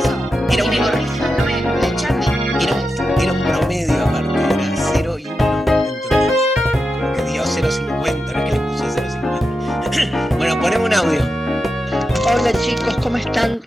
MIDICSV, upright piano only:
0, 0, Header, 1, 2, 480
1, 0, Start_track
1, 0, Key_signature, -5, "major"
1, 0, Tempo, 445765
1, 1497, Time_signature, 4, 2, 24, 8
1, 14583, End_track
2, 0, Start_track
2, 0, Title_t, "Upright piano"
2, 0, Program_c, 0, 0
2, 0, Note_on_c, 0, 49, 52
2, 302, Note_off_c, 0, 49, 0
2, 335, Note_on_c, 0, 60, 71
2, 336, Note_on_c, 0, 61, 62
2, 344, Note_on_c, 0, 65, 64
2, 350, Note_on_c, 0, 70, 74
2, 397, Note_off_c, 0, 60, 0
2, 398, Note_off_c, 0, 61, 0
2, 402, Note_off_c, 0, 65, 0
2, 405, Note_off_c, 0, 70, 0
2, 431, Note_on_c, 0, 60, 61
2, 442, Note_on_c, 0, 61, 59
2, 443, Note_on_c, 0, 65, 57
2, 458, Note_on_c, 0, 70, 70
2, 531, Note_off_c, 0, 60, 0
2, 536, Note_off_c, 0, 61, 0
2, 536, Note_on_c, 0, 44, 62
2, 537, Note_off_c, 0, 65, 0
2, 544, Note_off_c, 0, 70, 0
2, 827, Note_on_c, 0, 59, 69
2, 831, Note_on_c, 0, 63, 60
2, 834, Note_on_c, 0, 66, 58
2, 846, Note_on_c, 0, 68, 80
2, 883, Note_off_c, 0, 59, 0
2, 885, Note_off_c, 0, 63, 0
2, 887, Note_off_c, 0, 66, 0
2, 893, Note_off_c, 0, 68, 0
2, 917, Note_on_c, 0, 59, 66
2, 926, Note_on_c, 0, 63, 63
2, 926, Note_on_c, 0, 66, 57
2, 936, Note_on_c, 0, 68, 70
2, 982, Note_off_c, 0, 44, 0
2, 1002, Note_on_c, 0, 49, 60
2, 1014, Note_off_c, 0, 59, 0
2, 1018, Note_off_c, 0, 63, 0
2, 1018, Note_off_c, 0, 66, 0
2, 1023, Note_off_c, 0, 68, 0
2, 1286, Note_on_c, 0, 61, 68
2, 1292, Note_on_c, 0, 63, 63
2, 1300, Note_on_c, 0, 65, 69
2, 1303, Note_on_c, 0, 71, 83
2, 1352, Note_off_c, 0, 61, 0
2, 1355, Note_off_c, 0, 63, 0
2, 1359, Note_off_c, 0, 65, 0
2, 1361, Note_off_c, 0, 71, 0
2, 1385, Note_on_c, 0, 61, 67
2, 1397, Note_on_c, 0, 63, 64
2, 1403, Note_on_c, 0, 65, 63
2, 1409, Note_on_c, 0, 71, 71
2, 1455, Note_off_c, 0, 49, 0
2, 1487, Note_off_c, 0, 61, 0
2, 1494, Note_off_c, 0, 63, 0
2, 1496, Note_off_c, 0, 65, 0
2, 1499, Note_off_c, 0, 71, 0
2, 1765, Note_on_c, 0, 61, 71
2, 1772, Note_on_c, 0, 65, 73
2, 1774, Note_on_c, 0, 66, 70
2, 1782, Note_on_c, 0, 70, 83
2, 1831, Note_off_c, 0, 61, 0
2, 1835, Note_off_c, 0, 65, 0
2, 1836, Note_off_c, 0, 66, 0
2, 1840, Note_off_c, 0, 70, 0
2, 1856, Note_on_c, 0, 61, 65
2, 1867, Note_on_c, 0, 65, 58
2, 1870, Note_on_c, 0, 66, 61
2, 1879, Note_on_c, 0, 72, 77
2, 1987, Note_off_c, 0, 61, 0
2, 1993, Note_off_c, 0, 65, 0
2, 1994, Note_off_c, 0, 66, 0
2, 1999, Note_off_c, 0, 72, 0
2, 2238, Note_on_c, 0, 61, 72
2, 2250, Note_on_c, 0, 65, 64
2, 2252, Note_on_c, 0, 66, 64
2, 2258, Note_on_c, 0, 70, 74
2, 2308, Note_off_c, 0, 61, 0
2, 2314, Note_off_c, 0, 65, 0
2, 2314, Note_off_c, 0, 66, 0
2, 2317, Note_off_c, 0, 70, 0
2, 2336, Note_on_c, 0, 65, 57
2, 2337, Note_on_c, 0, 61, 63
2, 2349, Note_on_c, 0, 68, 73
2, 2350, Note_on_c, 0, 66, 63
2, 2467, Note_off_c, 0, 61, 0
2, 2467, Note_off_c, 0, 65, 0
2, 2473, Note_off_c, 0, 68, 0
2, 2474, Note_off_c, 0, 66, 0
2, 2720, Note_on_c, 0, 61, 68
2, 2724, Note_on_c, 0, 65, 68
2, 2734, Note_on_c, 0, 66, 63
2, 2741, Note_on_c, 0, 68, 81
2, 2788, Note_off_c, 0, 61, 0
2, 2790, Note_off_c, 0, 65, 0
2, 2795, Note_off_c, 0, 66, 0
2, 2799, Note_off_c, 0, 68, 0
2, 2821, Note_on_c, 0, 61, 65
2, 2833, Note_on_c, 0, 65, 58
2, 2833, Note_on_c, 0, 66, 59
2, 2841, Note_on_c, 0, 68, 70
2, 2949, Note_off_c, 0, 61, 0
2, 2955, Note_off_c, 0, 65, 0
2, 2955, Note_off_c, 0, 66, 0
2, 2959, Note_off_c, 0, 68, 0
2, 3213, Note_on_c, 0, 65, 75
2, 3217, Note_on_c, 0, 61, 71
2, 3228, Note_on_c, 0, 70, 86
2, 3229, Note_on_c, 0, 66, 70
2, 3275, Note_off_c, 0, 65, 0
2, 3276, Note_off_c, 0, 61, 0
2, 3282, Note_off_c, 0, 66, 0
2, 3282, Note_off_c, 0, 70, 0
2, 3309, Note_on_c, 0, 61, 75
2, 3315, Note_on_c, 0, 65, 75
2, 3325, Note_on_c, 0, 66, 72
2, 3330, Note_on_c, 0, 73, 89
2, 3408, Note_off_c, 0, 61, 0
2, 3411, Note_off_c, 0, 65, 0
2, 3416, Note_off_c, 0, 66, 0
2, 3419, Note_off_c, 0, 73, 0
2, 3709, Note_on_c, 0, 61, 90
2, 3716, Note_on_c, 0, 63, 85
2, 3722, Note_on_c, 0, 66, 80
2, 3724, Note_on_c, 0, 70, 100
2, 3762, Note_off_c, 0, 61, 0
2, 3766, Note_off_c, 0, 63, 0
2, 3769, Note_off_c, 0, 66, 0
2, 3770, Note_off_c, 0, 70, 0
2, 3788, Note_on_c, 0, 61, 78
2, 3794, Note_on_c, 0, 63, 73
2, 3806, Note_on_c, 0, 66, 67
2, 3807, Note_on_c, 0, 72, 84
2, 3912, Note_off_c, 0, 61, 0
2, 3915, Note_off_c, 0, 63, 0
2, 3921, Note_off_c, 0, 66, 0
2, 3921, Note_off_c, 0, 72, 0
2, 4186, Note_on_c, 0, 61, 80
2, 4187, Note_on_c, 0, 63, 68
2, 4195, Note_on_c, 0, 66, 67
2, 4199, Note_on_c, 0, 70, 81
2, 4241, Note_off_c, 0, 61, 0
2, 4241, Note_off_c, 0, 63, 0
2, 4245, Note_off_c, 0, 66, 0
2, 4247, Note_off_c, 0, 70, 0
2, 4284, Note_on_c, 0, 61, 67
2, 4297, Note_on_c, 0, 66, 60
2, 4298, Note_on_c, 0, 63, 63
2, 4310, Note_on_c, 0, 68, 72
2, 4375, Note_off_c, 0, 61, 0
2, 4381, Note_on_c, 0, 51, 67
2, 4382, Note_off_c, 0, 63, 0
2, 4382, Note_off_c, 0, 66, 0
2, 4388, Note_off_c, 0, 68, 0
2, 4672, Note_on_c, 0, 61, 70
2, 4675, Note_on_c, 0, 63, 67
2, 4681, Note_on_c, 0, 65, 61
2, 4691, Note_on_c, 0, 67, 83
2, 4723, Note_off_c, 0, 61, 0
2, 4725, Note_off_c, 0, 63, 0
2, 4727, Note_off_c, 0, 65, 0
2, 4733, Note_off_c, 0, 67, 0
2, 4768, Note_on_c, 0, 61, 66
2, 4779, Note_on_c, 0, 63, 58
2, 4785, Note_on_c, 0, 65, 63
2, 4789, Note_on_c, 0, 67, 75
2, 4881, Note_off_c, 0, 61, 0
2, 4887, Note_off_c, 0, 63, 0
2, 4890, Note_off_c, 0, 65, 0
2, 4892, Note_off_c, 0, 67, 0
2, 5106, Note_off_c, 0, 51, 0
2, 5142, Note_on_c, 0, 61, 76
2, 5145, Note_on_c, 0, 63, 70
2, 5156, Note_on_c, 0, 65, 63
2, 5162, Note_on_c, 0, 70, 80
2, 5198, Note_off_c, 0, 61, 0
2, 5200, Note_off_c, 0, 63, 0
2, 5205, Note_off_c, 0, 65, 0
2, 5208, Note_off_c, 0, 70, 0
2, 5228, Note_on_c, 0, 61, 66
2, 5231, Note_on_c, 0, 63, 64
2, 5238, Note_on_c, 0, 65, 62
2, 5247, Note_on_c, 0, 70, 76
2, 5327, Note_off_c, 0, 61, 0
2, 5328, Note_off_c, 0, 63, 0
2, 5332, Note_off_c, 0, 65, 0
2, 5336, Note_off_c, 0, 70, 0
2, 5805, Note_on_c, 0, 63, 101
2, 5807, Note_on_c, 0, 60, 93
2, 5815, Note_on_c, 0, 68, 96
2, 5821, Note_on_c, 0, 72, 100
2, 6007, Note_off_c, 0, 63, 0
2, 6008, Note_off_c, 0, 60, 0
2, 6013, Note_off_c, 0, 68, 0
2, 6016, Note_off_c, 0, 72, 0
2, 6103, Note_on_c, 0, 60, 107
2, 6109, Note_on_c, 0, 68, 98
2, 6111, Note_on_c, 0, 63, 97
2, 6116, Note_on_c, 0, 75, 106
2, 6231, Note_off_c, 0, 60, 0
2, 6234, Note_off_c, 0, 68, 0
2, 6236, Note_off_c, 0, 63, 0
2, 6238, Note_off_c, 0, 75, 0
2, 6589, Note_on_c, 0, 60, 104
2, 6591, Note_on_c, 0, 63, 100
2, 6603, Note_on_c, 0, 68, 93
2, 6715, Note_off_c, 0, 60, 0
2, 6716, Note_off_c, 0, 63, 0
2, 6722, Note_off_c, 0, 68, 0
2, 7259, Note_on_c, 0, 49, 57
2, 7547, Note_on_c, 0, 61, 72
2, 7552, Note_on_c, 0, 65, 62
2, 7557, Note_on_c, 0, 68, 60
2, 7562, Note_on_c, 0, 72, 74
2, 7656, Note_off_c, 0, 61, 0
2, 7658, Note_off_c, 0, 65, 0
2, 7660, Note_off_c, 0, 68, 0
2, 7663, Note_off_c, 0, 72, 0
2, 7986, Note_off_c, 0, 49, 0
2, 8016, Note_on_c, 0, 61, 72
2, 8028, Note_on_c, 0, 65, 67
2, 8032, Note_on_c, 0, 68, 57
2, 8036, Note_on_c, 0, 70, 73
2, 8130, Note_off_c, 0, 61, 0
2, 8136, Note_off_c, 0, 65, 0
2, 8138, Note_off_c, 0, 68, 0
2, 8140, Note_off_c, 0, 70, 0
2, 8493, Note_on_c, 0, 61, 68
2, 8494, Note_on_c, 0, 65, 57
2, 8502, Note_on_c, 0, 75, 72
2, 8503, Note_on_c, 0, 68, 66
2, 8609, Note_off_c, 0, 61, 0
2, 8610, Note_off_c, 0, 65, 0
2, 8614, Note_off_c, 0, 68, 0
2, 8614, Note_off_c, 0, 75, 0
2, 8981, Note_on_c, 0, 61, 71
2, 8984, Note_on_c, 0, 65, 65
2, 8991, Note_on_c, 0, 68, 64
2, 8996, Note_on_c, 0, 75, 79
2, 9094, Note_off_c, 0, 61, 0
2, 9095, Note_off_c, 0, 65, 0
2, 9099, Note_off_c, 0, 68, 0
2, 9101, Note_off_c, 0, 75, 0
2, 9185, Note_on_c, 0, 50, 51
2, 9466, Note_on_c, 0, 62, 64
2, 9476, Note_on_c, 0, 65, 63
2, 9483, Note_on_c, 0, 70, 74
2, 9485, Note_on_c, 0, 68, 63
2, 9577, Note_off_c, 0, 62, 0
2, 9582, Note_off_c, 0, 65, 0
2, 9585, Note_off_c, 0, 70, 0
2, 9586, Note_off_c, 0, 68, 0
2, 9911, Note_off_c, 0, 50, 0
2, 9936, Note_on_c, 0, 62, 72
2, 9940, Note_on_c, 0, 65, 61
2, 9947, Note_on_c, 0, 68, 66
2, 9951, Note_on_c, 0, 72, 80
2, 10052, Note_off_c, 0, 62, 0
2, 10054, Note_off_c, 0, 65, 0
2, 10058, Note_off_c, 0, 68, 0
2, 10060, Note_off_c, 0, 72, 0
2, 10421, Note_on_c, 0, 62, 72
2, 10431, Note_on_c, 0, 65, 62
2, 10436, Note_on_c, 0, 68, 61
2, 10439, Note_on_c, 0, 70, 76
2, 10535, Note_off_c, 0, 62, 0
2, 10540, Note_off_c, 0, 65, 0
2, 10542, Note_off_c, 0, 68, 0
2, 10544, Note_off_c, 0, 70, 0
2, 10908, Note_on_c, 0, 62, 91
2, 10910, Note_on_c, 0, 65, 77
2, 10921, Note_on_c, 0, 68, 75
2, 10925, Note_on_c, 0, 70, 93
2, 11019, Note_off_c, 0, 62, 0
2, 11020, Note_off_c, 0, 65, 0
2, 11025, Note_off_c, 0, 68, 0
2, 11028, Note_off_c, 0, 70, 0
2, 11113, Note_on_c, 0, 51, 57
2, 11400, Note_on_c, 0, 61, 68
2, 11409, Note_on_c, 0, 63, 66
2, 11409, Note_on_c, 0, 66, 69
2, 11420, Note_on_c, 0, 70, 79
2, 11505, Note_off_c, 0, 61, 0
2, 11509, Note_off_c, 0, 66, 0
2, 11510, Note_off_c, 0, 63, 0
2, 11515, Note_off_c, 0, 70, 0
2, 11836, Note_off_c, 0, 51, 0
2, 11868, Note_on_c, 0, 61, 72
2, 11878, Note_on_c, 0, 63, 68
2, 11882, Note_on_c, 0, 66, 63
2, 11883, Note_on_c, 0, 70, 76
2, 11980, Note_off_c, 0, 61, 0
2, 11985, Note_off_c, 0, 63, 0
2, 11987, Note_off_c, 0, 66, 0
2, 11987, Note_off_c, 0, 70, 0
2, 12347, Note_on_c, 0, 61, 74
2, 12350, Note_on_c, 0, 63, 58
2, 12356, Note_on_c, 0, 66, 62
2, 12363, Note_on_c, 0, 73, 78
2, 12459, Note_off_c, 0, 61, 0
2, 12461, Note_off_c, 0, 63, 0
2, 12464, Note_off_c, 0, 66, 0
2, 12467, Note_off_c, 0, 73, 0
2, 12832, Note_on_c, 0, 61, 86
2, 12835, Note_on_c, 0, 63, 74
2, 12839, Note_on_c, 0, 66, 82
2, 12843, Note_on_c, 0, 68, 95
2, 12942, Note_off_c, 0, 61, 0
2, 12943, Note_off_c, 0, 63, 0
2, 12946, Note_off_c, 0, 66, 0
2, 12947, Note_off_c, 0, 68, 0
2, 13032, Note_on_c, 0, 44, 54
2, 13303, Note_on_c, 0, 60, 71
2, 13311, Note_on_c, 0, 63, 65
2, 13313, Note_on_c, 0, 66, 62
2, 13317, Note_on_c, 0, 68, 70
2, 13417, Note_off_c, 0, 60, 0
2, 13422, Note_off_c, 0, 63, 0
2, 13423, Note_off_c, 0, 66, 0
2, 13425, Note_off_c, 0, 68, 0
2, 13756, Note_off_c, 0, 44, 0
2, 13785, Note_on_c, 0, 60, 71
2, 13796, Note_on_c, 0, 63, 61
2, 13799, Note_on_c, 0, 66, 61
2, 13799, Note_on_c, 0, 70, 75
2, 13898, Note_off_c, 0, 60, 0
2, 13904, Note_off_c, 0, 63, 0
2, 13905, Note_off_c, 0, 66, 0
2, 13905, Note_off_c, 0, 70, 0
2, 14254, Note_on_c, 0, 60, 67
2, 14265, Note_on_c, 0, 63, 61
2, 14266, Note_on_c, 0, 66, 60
2, 14274, Note_on_c, 0, 70, 69
2, 14373, Note_off_c, 0, 60, 0
2, 14379, Note_off_c, 0, 63, 0
2, 14379, Note_off_c, 0, 66, 0
2, 14383, Note_off_c, 0, 70, 0
2, 14583, End_track
0, 0, End_of_file